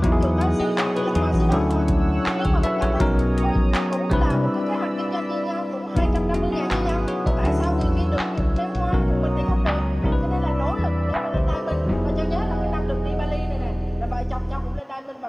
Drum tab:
CC |----------------|----------------|----------------|----------------|
HH |xxx-xxxxxxx--xxx|xxx-xxxx--------|xxx-xxxxxxx--xxx|----------------|
CP |----x-------x---|----x-----------|----x-------x---|----x-------x---|
SD |----------------|----------------|----------------|----------------|
FT |----------------|----------------|----------------|----------------|
BD |o------o--o--o--|o--o--o---------|o------o--o--o--|o--o--o------o--|

CC |x---------------|
HH |----------------|
CP |----------------|
SD |o---------------|
FT |o---------------|
BD |----------------|